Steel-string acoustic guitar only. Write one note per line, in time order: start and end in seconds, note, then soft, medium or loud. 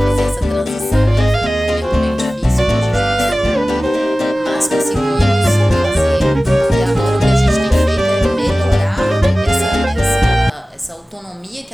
0.00 0.10 B3 medium
0.00 0.10 D4 medium
0.00 0.10 G4 medium
0.18 0.27 D3 medium
0.18 0.27 G3 medium
0.18 0.27 B3 medium
0.18 0.27 D4 medium
0.18 0.27 G4 medium
0.42 0.60 D3 medium
0.42 0.60 G3 medium
0.42 0.60 B3 medium
0.42 0.60 D4 medium
0.42 0.60 G4 medium
0.66 0.76 D3 medium
0.66 0.77 G3 medium
0.66 0.77 B3 medium
0.66 0.77 D4 medium
0.66 0.77 G4 medium
0.80 0.92 B3 soft
0.80 0.92 D4 soft
0.80 0.91 G4 soft
0.92 1.10 G#3 medium
0.92 1.10 C4 medium
0.92 1.10 F4 medium
0.92 1.10 G#4 medium
1.17 1.27 G#3 medium
1.17 1.27 C4 medium
1.17 1.28 F4 medium
1.17 1.28 G#4 medium
1.42 1.60 G#3 medium
1.42 1.61 C4 medium
1.42 1.61 F4 medium
1.42 1.61 G#4 medium
1.68 1.78 G#3 medium
1.68 1.78 C4 medium
1.68 1.78 F4 medium
1.68 1.78 G#4 medium
1.82 1.93 C4 soft
1.82 1.93 F4 soft
1.82 1.93 G#4 medium
1.93 2.11 D3 medium
1.93 2.11 A3 medium
1.93 2.11 C4 medium
1.93 2.12 F#4 medium
1.93 2.11 A4 medium
2.18 2.28 D3 medium
2.18 2.28 A3 medium
2.18 2.29 C4 medium
2.18 2.29 F#4 medium
2.18 2.29 A4 medium
2.43 2.61 D3 medium
2.43 2.61 A3 medium
2.43 2.62 C4 medium
2.43 2.62 F#4 medium
2.43 2.62 A4 medium
2.69 2.79 D3 medium
2.69 2.79 A3 medium
2.69 2.79 C4 medium
2.69 2.79 F#4 medium
2.69 2.79 A4 medium
2.82 2.94 C4 soft
2.82 2.93 F#4 soft
2.82 2.93 A4 medium
2.93 3.11 D3 medium
2.93 3.12 F3 medium
2.93 3.12 B3 medium
2.93 3.12 D4 medium
2.93 3.12 G4 medium
3.18 3.29 D3 medium
3.18 3.29 F3 medium
3.18 3.29 B3 medium
3.18 3.29 D4 medium
3.18 3.29 G4 medium
3.44 3.62 D3 medium
3.44 3.62 F3 medium
3.44 3.62 B3 medium
3.44 3.62 D4 medium
3.44 3.63 G4 medium
3.68 3.79 D3 medium
3.68 3.79 F3 medium
3.68 3.79 B3 medium
3.68 3.79 D4 medium
3.68 3.79 G4 medium
3.84 3.94 B3 soft
3.84 3.95 D4 soft
3.84 3.94 G4 medium
3.94 4.12 C3 medium
3.94 4.12 G3 medium
3.94 4.12 A#3 medium
3.94 4.12 D#4 medium
3.94 4.13 G4 medium
4.19 4.29 C3 medium
4.19 4.30 G3 medium
4.19 4.30 A#3 medium
4.19 4.30 D#4 medium
4.19 4.30 G4 medium
4.45 4.63 C3 medium
4.45 4.63 G3 medium
4.45 4.63 A#3 medium
4.45 4.63 D#4 medium
4.45 4.64 G4 medium
4.71 4.80 C3 medium
4.71 4.80 G3 medium
4.71 4.80 A#3 medium
4.71 4.81 D#4 medium
4.71 4.81 G4 medium
4.86 4.96 A#3 soft
4.86 4.96 D#4 soft
4.96 5.13 D3 medium
4.96 5.13 F3 medium
4.96 5.14 C4 medium
4.96 5.14 D4 medium
4.96 5.14 G#4 medium
5.20 5.30 D3 medium
5.20 5.30 F3 medium
5.20 5.30 C4 medium
5.20 5.31 D4 medium
5.20 5.31 G#4 medium
5.44 5.58 D3 medium
5.44 5.58 F3 medium
5.44 5.58 C4 medium
5.44 5.59 D4 medium
5.44 5.58 G#4 medium
5.60 5.71 C4 soft
5.60 5.71 D4 soft
5.60 5.70 G#4 medium
5.71 5.80 D3 medium
5.71 5.81 F3 medium
5.71 5.81 C4 medium
5.71 5.81 D4 medium
5.71 5.81 G#4 loud
5.96 6.13 D#3 medium
5.96 6.14 A#3 medium
5.96 6.14 C#4 medium
5.96 6.14 G4 medium
5.96 6.14 A#4 medium
6.21 6.31 D#3 medium
6.21 6.31 A#3 medium
6.21 6.31 C#4 medium
6.21 6.31 G4 medium
6.21 6.31 A#4 medium
6.46 6.59 D#3 medium
6.46 6.59 A#3 medium
6.46 6.59 C#4 medium
6.46 6.60 G4 medium
6.46 6.59 A#4 medium
6.60 6.72 C#4 medium
6.60 6.71 G4 soft
6.60 6.71 A#4 medium
6.72 6.81 D#3 medium
6.72 6.81 A#3 medium
6.72 6.82 C#4 medium
6.72 6.82 G4 medium
6.72 6.82 A#4 loud
6.96 7.14 D#3 medium
6.96 7.14 G3 medium
6.96 7.14 C4 medium
6.96 7.14 D#4 medium
6.96 7.15 G#4 medium
7.21 7.31 D#3 medium
7.21 7.31 G3 medium
7.21 7.31 C4 medium
7.21 7.31 D#4 medium
7.21 7.32 G#4 loud
7.47 7.60 D#3 medium
7.47 7.60 G3 medium
7.47 7.60 C4 medium
7.47 7.60 D#4 medium
7.47 7.58 G#4 medium
7.59 7.71 C4 soft
7.59 7.71 D#4 soft
7.59 7.71 G#4 medium
7.72 7.81 D#3 medium
7.72 7.81 G3 loud
7.72 7.82 C4 medium
7.72 7.82 D#4 loud
7.72 7.82 G#4 loud
7.98 8.15 D3 medium
7.98 8.15 G3 medium
7.98 8.15 B3 medium
7.98 8.15 D4 medium
7.98 8.16 G4 medium
8.22 8.32 D3 medium
8.22 8.32 G3 medium
8.22 8.32 B3 medium
8.22 8.32 D4 medium
8.22 8.33 G4 medium
8.48 8.60 D3 medium
8.48 8.61 G3 medium
8.48 8.61 B3 medium
8.48 8.61 D4 medium
8.48 8.60 G4 medium
8.61 8.71 B3 soft
8.61 8.72 D4 soft
8.61 8.72 G4 medium
8.72 8.82 D3 medium
8.72 8.82 G3 medium
8.72 8.82 B3 medium
8.72 8.82 D4 medium
8.72 8.82 G4 medium
8.97 9.15 D3 medium
8.97 9.15 F3 medium
8.97 9.15 C4 medium
8.97 9.15 D4 medium
8.97 9.16 G#4 medium
9.23 9.32 D3 medium
9.23 9.32 F3 medium
9.23 9.33 C4 medium
9.23 9.33 D4 medium
9.23 9.33 G#4 loud
9.48 9.61 D3 medium
9.48 9.61 F3 medium
9.48 9.61 C4 medium
9.48 9.61 D4 medium
9.48 9.61 G#4 medium
9.62 9.73 C4 soft
9.62 9.73 D4 medium
9.62 9.72 G#4 medium
9.73 9.83 D3 medium
9.73 9.83 F3 medium
9.73 9.83 C4 medium
9.73 9.83 D4 medium
9.73 9.83 G#4 medium
9.98 10.16 D3 medium
9.98 10.16 F3 medium
9.98 10.16 A#3 medium
9.98 10.16 D4 medium
9.98 10.16 G4 medium
10.23 10.32 D3 medium
10.23 10.33 F3 medium
10.23 10.33 A#3 medium
10.23 10.33 D4 medium
10.23 10.33 G4 medium